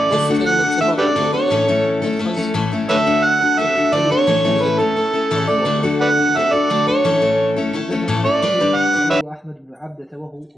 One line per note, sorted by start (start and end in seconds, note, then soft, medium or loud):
0.00 0.11 A3 soft
0.00 0.12 C#4 soft
0.00 0.12 E4 soft
0.00 0.12 A4 medium
0.00 0.27 D5 medium
0.12 0.29 D3 medium
0.12 0.29 A3 medium
0.12 0.29 D4 medium
0.12 0.29 F#4 medium
0.12 0.28 A4 medium
0.29 0.65 D3 soft
0.29 0.80 A3 medium
0.29 0.64 D4 medium
0.29 0.64 F#4 medium
0.29 0.63 A4 medium
0.46 0.79 F#5 medium
0.63 0.80 D4 soft
0.63 0.81 F#4 soft
0.63 0.81 A4 medium
0.80 0.98 A3 soft
0.80 0.99 D4 medium
0.80 0.98 F#4 medium
0.80 0.96 A4 medium
0.80 0.89 E5 medium
0.98 1.15 D4 soft
0.98 1.16 F#4 soft
0.98 1.07 G4 medium
0.98 1.15 A4 soft
0.98 1.04 B4 medium
0.98 1.30 D5 medium
1.16 1.33 D3 medium
1.16 1.33 A3 medium
1.16 1.33 D4 medium
1.16 1.32 F#4 medium
1.16 1.31 A4 medium
1.32 1.51 D4 soft
1.32 1.51 F#4 soft
1.32 1.50 A4 soft
1.32 1.99 C#5 medium
1.50 1.68 A2 medium
1.50 1.68 E3 medium
1.50 1.68 A3 medium
1.50 1.68 C#4 medium
1.50 1.67 E4 medium
1.50 1.67 A4 medium
1.68 2.03 A2 soft
1.68 2.03 E3 medium
1.68 2.04 A3 medium
1.68 2.02 C#4 medium
1.68 2.02 E4 medium
1.68 2.01 A4 medium
2.02 2.18 A3 soft
2.02 2.19 C#4 soft
2.02 2.19 E4 medium
2.02 2.19 A4 medium
2.19 2.37 A3 medium
2.19 2.36 C#4 medium
2.19 2.36 E4 medium
2.19 2.35 A4 medium
2.36 2.53 A3 soft
2.36 2.54 C#4 medium
2.36 2.54 E4 medium
2.36 2.54 A4 medium
2.54 2.71 A2 medium
2.54 2.72 E3 medium
2.54 2.72 A3 medium
2.54 2.72 C#4 medium
2.54 2.71 E4 medium
2.54 2.70 A4 medium
2.72 2.88 A3 soft
2.72 2.89 C#4 medium
2.72 2.89 E4 medium
2.72 2.89 A4 medium
2.89 3.06 D3 medium
2.89 3.06 A3 medium
2.89 3.06 D4 medium
2.89 3.05 F#4 medium
2.89 3.05 A4 medium
2.89 2.96 B4 medium
2.89 2.97 C#5 medium
2.89 3.25 E5 loud
3.06 3.42 D3 medium
3.06 3.57 A3 medium
3.06 3.41 D4 medium
3.06 3.41 F#4 medium
3.06 3.41 A4 medium
3.24 3.60 F#5 medium
3.41 3.58 D4 soft
3.41 3.58 F#4 soft
3.41 3.58 A4 medium
3.58 3.75 A3 medium
3.58 3.76 D4 medium
3.58 3.75 F#4 medium
3.58 3.74 A4 medium
3.58 3.95 E5 loud
3.75 3.91 D4 soft
3.75 3.92 F#4 soft
3.75 3.92 A4 soft
3.92 4.10 D3 medium
3.92 4.10 A3 medium
3.92 4.10 D4 medium
3.92 4.10 F#4 medium
3.92 4.08 A4 medium
3.92 4.10 D5 medium
4.10 4.27 D4 soft
4.10 4.28 F#4 soft
4.10 4.27 A4 medium
4.10 4.64 C#5 medium
4.27 4.45 A2 medium
4.27 4.44 E3 medium
4.27 4.44 A3 medium
4.27 4.43 C#4 medium
4.27 4.43 E4 medium
4.27 4.43 A4 medium
4.44 4.80 A2 medium
4.44 4.80 E3 medium
4.44 4.80 A3 medium
4.44 4.79 C#4 medium
4.44 4.78 E4 medium
4.44 4.78 A4 medium
4.62 4.81 B4 medium
4.79 4.95 A3 soft
4.79 4.96 C#4 soft
4.79 4.97 E4 soft
4.79 4.96 A4 soft
4.79 5.51 A4 medium
4.96 5.14 A3 soft
4.96 5.14 C#4 medium
4.96 5.13 E4 medium
4.96 5.12 A4 medium
5.13 5.30 A3 soft
5.13 5.31 C#4 soft
5.13 5.31 E4 soft
5.13 5.31 A4 medium
5.31 5.48 A2 medium
5.31 5.49 E3 medium
5.31 5.48 A3 medium
5.31 5.48 C#4 medium
5.31 5.47 E4 medium
5.31 5.46 A4 medium
5.48 5.64 A3 soft
5.48 5.65 C#4 soft
5.48 5.66 E4 soft
5.48 5.65 A4 medium
5.48 5.84 D5 medium
5.65 5.83 D3 medium
5.65 5.83 A3 medium
5.65 5.83 D4 medium
5.65 5.82 F#4 medium
5.65 5.82 A4 medium
5.83 6.19 D3 medium
5.83 6.34 A3 medium
5.83 6.18 D4 medium
5.83 6.17 F#4 medium
5.83 6.17 A4 medium
6.01 6.10 B4 medium
6.01 6.07 D5 medium
6.01 6.38 F#5 medium
6.17 6.34 D4 soft
6.17 6.35 F#4 soft
6.17 6.35 A4 medium
6.35 6.53 A3 medium
6.35 6.53 D4 medium
6.35 6.52 F#4 medium
6.35 6.51 A4 medium
6.35 6.55 E5 medium
6.52 6.69 D4 soft
6.52 6.69 F#4 soft
6.52 6.70 A4 medium
6.52 6.87 D5 medium
6.70 6.87 D3 medium
6.70 6.88 A3 medium
6.70 6.88 D4 medium
6.70 6.87 F#4 medium
6.70 6.86 A4 medium
6.87 7.04 D4 soft
6.87 7.05 F#4 soft
6.87 7.04 A4 soft
6.87 7.53 C#5 medium
7.04 7.22 A2 medium
7.04 7.21 E3 medium
7.04 7.21 A3 medium
7.04 7.21 C#4 medium
7.04 7.20 E4 medium
7.04 7.20 A4 medium
7.22 7.57 A2 soft
7.22 7.57 E3 medium
7.22 7.57 A3 medium
7.22 7.57 C#4 medium
7.22 7.56 E4 medium
7.22 7.55 A4 medium
7.56 7.72 A3 soft
7.56 7.73 C#4 medium
7.56 7.73 E4 medium
7.56 7.74 A4 medium
7.73 7.91 A3 medium
7.73 7.91 C#4 medium
7.73 7.90 E4 medium
7.73 7.89 A4 medium
7.90 8.07 A3 medium
7.90 8.08 C#4 medium
7.90 8.08 E4 medium
7.90 8.08 A4 medium
8.08 8.26 A2 medium
8.08 8.26 E3 medium
8.08 8.26 A3 medium
8.08 8.25 C#4 medium
8.08 8.24 E4 medium
8.08 8.23 A4 medium
8.24 8.42 A3 soft
8.24 8.43 C#4 soft
8.24 8.43 E4 medium
8.24 8.43 A4 soft
8.24 8.78 D5 medium
8.42 8.60 G3 medium
8.42 8.60 D4 medium
8.42 8.59 G4 medium
8.42 8.59 B4 medium
8.60 8.96 G3 medium
8.60 8.95 D4 medium
8.60 8.94 G4 medium
8.60 8.93 B4 medium
8.76 9.10 F#5 loud
8.94 9.11 D4 soft
8.94 9.12 G4 soft
8.94 9.12 B4 soft
9.10 9.21 G3 medium
9.10 9.21 D4 medium
9.10 9.21 G4 medium
9.10 9.19 B4 medium
9.10 9.21 B4 medium
9.10 9.18 C#5 medium
9.10 9.21 E5 medium